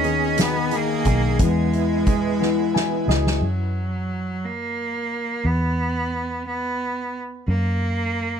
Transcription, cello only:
Already playing: C#4
0.41 B3
0.76 A#3
1.42 G#3
3.43 F#3
4.45 A#3
5.46 B3
6.47 B3
7.48 A#3

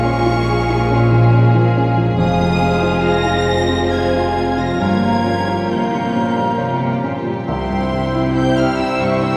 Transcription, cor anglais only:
Already playing: F5
2.19 F5
3.92 F5
4.80 F5
5.69 F5
7.46 E5
8.36 E5
9.23 E5

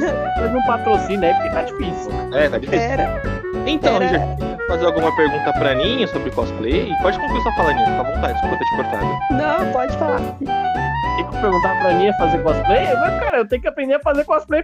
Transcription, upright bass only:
0.06 B1
0.36 D2
0.53 muted upright bass stroke
0.64 F#2
0.94 A2
1.22 G2
1.50 D2
1.79 E2
1.96 muted upright bass stroke
2.09 B1
2.37 A1
2.66 C#2
2.95 F#1
3.24 G1
3.41 muted upright bass stroke
3.53 A1
3.81 B1
4.11 C#2
4.40 D#2
4.56 muted upright bass stroke
4.68 E2
4.97 F#2
5.26 G#2
5.55 B2
5.83 A2
6.12 G2
6.42 F#2
6.71 E2
6.99 D2
7.16 muted upright bass stroke
7.27 A1
7.57 B1
7.86 A1
8.14 D2
8.43 E2
8.71 F#2
9.01 C#3
9.18 muted upright bass stroke
9.30 B2
9.46 muted upright bass stroke
9.58 A2
9.76 muted upright bass stroke
9.89 G2
10.18 F#2
10.46 E2
10.75 C#2
11.03 B1
11.32 G1
11.60 A1
11.90 E1
12.19 F#1
12.48 G1
12.77 A1
13.05 B1

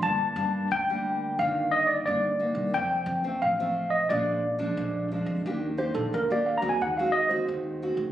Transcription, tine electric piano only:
0.03 A5
0.72 G5
1.39 F5
1.71 D#5
1.87 D5
2.06 D5
2.74 G5
3.42 F5
3.90 D#5
4.09 D5
5.78 C5
5.95 A4
6.14 A#4
6.32 D5
6.46 F5
6.58 A#5
6.69 G#5
6.82 F#5
6.97 F5
7.12 D#5
7.29 C5

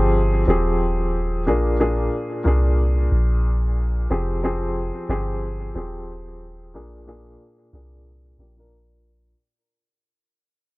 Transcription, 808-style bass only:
Already playing: G1
0.47 D#1
1.47 A#1
2.46 C2
3.12 A#1
4.11 F1
5.09 G1
5.75 D#1
6.74 A#1
7.73 C2
8.39 A#1

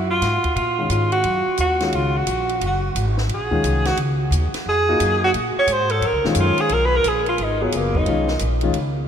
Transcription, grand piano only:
0.79 D#3 G#3 C#4 F4
1.80 D#3 G#3 C#4 F4
3.51 D#3 G#3 C#4 F4
4.89 A#3 D#4 F4 F#4
6.25 D#3 G#3 C#4 F4
7.62 F#3 B3 F4 G#4
8.07 D#3 G#3 C#4 F4
8.63 D#3 G#3 C#4 F4

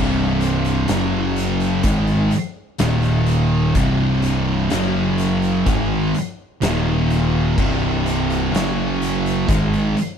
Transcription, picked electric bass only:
Already playing: C1
0.89 F#1
1.84 G#1
2.80 D#1
3.76 C1
4.72 F#1
5.67 G#1
6.62 D#1
7.58 C1
8.52 F#1
9.49 G#1

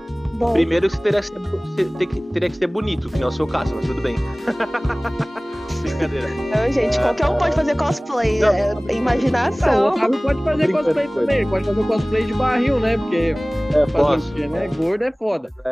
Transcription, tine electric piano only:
Already playing: A#3 C#4 F4 G#4
0.40 A#3 C#4 F4 G#4
1.77 A#3 C#4 F4 G#4
2.11 A#3 C#4 F4 G#4
3.12 A#3 C#4 F4 G4
3.63 A#3 C#4 F4 G4
4.81 A#3 C#4 F4 G4
5.84 A#3 C#4 F4 G4
6.36 A#3 C#4 F4 G4
7.55 A#3 C#4 F4 G4
8.22 G#3 C4 D#4 F4
9.08 G#3 C4 D#4 F4
10.27 G#3 C4 D#4 F4
11.28 G#3 A#3 C4 D#4
11.80 G#3 A#3 C4 D#4
12.98 G#3 A#3 C4 D#4
14.01 G#3 C4 C#4 F4

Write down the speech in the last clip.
Bom, primeiro que você teria que, ser, teria que ser bonito, que não é o seu caso, mas tudo bem. Brincadeira. então, gente, É, qualquer um é. pode fazer cosplay. Não, é, brincando, Não, o imaginação. Otávio pode fazer cosplay também, ele pode fazer o cosplay de barril, né? Porque É, fazer posso. quê, né? Gordo é foda.